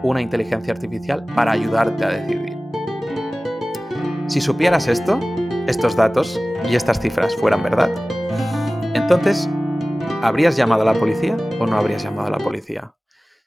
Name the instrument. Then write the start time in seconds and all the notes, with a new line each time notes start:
nylon-string guitar
Already playing: F2 F3 A3 F4
1.28 D3 F3
1.34 A3 D4
1.53 F4
1.68 E4
1.84 F4
1.98 E4
2.15 G4
2.29 F4
2.74 A4
2.87 G4
3.02 A#4
3.07 E3 C#4
3.16 A4
3.33 C#5
3.45 B4
3.61 A4
3.75 G4
3.90 F#4
3.95 D3 F3
4.02 D4 F4
4.63 A4
4.79 G4
4.83 F2 F3
4.90 C4 F4
5.08 G4
5.21 A4
5.37 F4
5.51 G4
5.79 A4
6.22 C5
6.35 A#4
6.55 G2 E3
6.61 A#3 C5
7.22 A#4
7.37 G4
7.43 F2 F3
7.49 C4 A4
7.81 A#4
7.96 D5
8.10 C5
8.29 A2 E3
8.38 C4
8.53 D4
8.67 F4
8.82 E4
8.95 D4
9.14 D3 F3
9.20 D4 E4
9.81 F4
10.00 E3 G3
10.07 C4 G4
10.66 A4
10.85 D3 F3
10.92 A#3 A#4
11.38 D5
11.51 C5
11.67 D3 A4
11.74 G3 B3
11.80 F4
12.39 G4